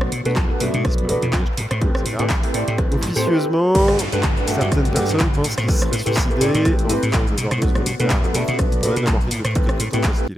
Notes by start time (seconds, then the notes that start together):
0.01 cross-stick, shaker
0.12 B2, open hi-hat
0.25 B2 A3 B3 D4 F#4 B4, closed hi-hat, shaker
0.36 B1, kick, clap, closed hi-hat
0.49 A3 B3 D4 F#4 B4, shaker
0.60 B2 A3 B3 D4 F#4 E5, open hi-hat
0.74 B2, closed hi-hat, shaker
0.84 B1 A3 B3 D4 F#4 B4, kick, cross-stick, closed hi-hat, shaker
0.98 closed hi-hat, shaker
1.09 B2 A3 B3 D4 F#4 B4, open hi-hat
1.22 B2, closed hi-hat, shaker
1.33 B1, kick, clap, closed hi-hat
1.47 shaker
1.57 A2, open hi-hat
1.70 A2, cross-stick, closed hi-hat, shaker
1.81 A1 A3 C4 E4 G4 B4, kick, closed hi-hat, shaker
1.94 cross-stick, shaker
2.06 A2, open hi-hat
2.19 A2 A3 C4 E4 G4 B4, closed hi-hat, shaker
2.30 A1, kick, clap, closed hi-hat
2.43 A3 C4 E4 G4 B4, open hi-hat, shaker
2.53 A2 A3 C4 E4 G4 D5, open hi-hat
2.67 A2, closed hi-hat, shaker
2.78 A1 A3 C4 E4 G4 B4, kick, cross-stick, closed hi-hat, shaker
2.92 closed hi-hat, shaker
3.02 A2, clap, open hi-hat
3.16 A2 A3 C4 E4 G4 C5, closed hi-hat, shaker
3.26 A3 C4 E4 G4 B4
3.74 G1 A3 D4 F#4 G4 B4, kick, closed hi-hat, crash, downlifter, shaker
3.88 cross-stick, shaker
3.99 G2, open hi-hat, shaker
4.12 G2 A3 D4 F#4 G4 B4, closed hi-hat, shaker
4.23 G1, kick, clap, closed hi-hat, shaker
4.36 A3 D4 F#4 G4 B4, shaker
4.47 G2 A3 D4 F#4 G4 E5, open hi-hat, shaker
4.61 G2, closed hi-hat, shaker
4.71 G1 A3 D4 F#4 G4 B4, kick, cross-stick, closed hi-hat, shaker
4.85 closed hi-hat, shaker
4.95 G2 A3 D4 F#4 G4 B4, open hi-hat, shaker
5.09 G2, closed hi-hat, shaker
5.20 G1, kick, clap, closed hi-hat, shaker
5.34 shaker
5.44 A2, open hi-hat, shaker
5.58 A2, cross-stick, closed hi-hat, shaker
5.68 A1 A3 C4 E4 G4 B4, kick, closed hi-hat, shaker
5.82 cross-stick, shaker
5.93 A2, open hi-hat, shaker
6.05 A2 A3 C4 E4 G4 B4, closed hi-hat, shaker
6.17 A1, kick, clap, closed hi-hat, shaker
6.30 A3 C4 E4 G4 B4, shaker
6.41 A2 A3 C4 E4 G4 D5, open hi-hat, shaker
6.54 A2, closed hi-hat, shaker
6.65 A1 A3 C4 E4 G4 B4, kick, cross-stick, closed hi-hat, shaker
6.79 closed hi-hat, shaker
6.89 A2 A3 C4 E4 G4 B4, open hi-hat, shaker
7.03 A2, closed hi-hat, shaker
7.13 A1, kick, clap, closed hi-hat, shaker
7.27 shaker
7.38 B2, open hi-hat, shaker
7.51 B2, cross-stick, closed hi-hat, shaker
7.62 B1 A3 B3 D4 F#4 B4, kick, closed hi-hat, shaker
7.75 cross-stick, shaker
7.86 B2, open hi-hat, shaker
7.99 B2 A3 B3 D4 F#4 B4, closed hi-hat, shaker
8.10 B1, kick, clap, closed hi-hat, shaker
8.24 A3 B3 D4 F#4 B4, shaker
8.34 B2 A3 B3 D4 F#4 E5, open hi-hat, shaker
8.48 B2, closed hi-hat, shaker
8.59 B1 A3 B3 D4 F#4 B4, kick, cross-stick, closed hi-hat, shaker
8.72 closed hi-hat, shaker
8.83 B2 A3 B3 D4 F#4 B4, open hi-hat, shaker
8.96 B2, closed hi-hat, shaker
9.07 B1, kick, clap, closed hi-hat, shaker
9.21 shaker
9.31 A2, open hi-hat, shaker
9.45 A2, cross-stick, closed hi-hat, shaker
9.55 A1 A3 C4 E4 G4 B4, kick, closed hi-hat, shaker
9.69 cross-stick, shaker
9.80 A2, open hi-hat, shaker
9.93 A2 A3 C4 E4 G4 B4, closed hi-hat, shaker
10.04 A1, kick, clap, closed hi-hat, shaker
10.17 A3 C4 E4 G4 B4, shaker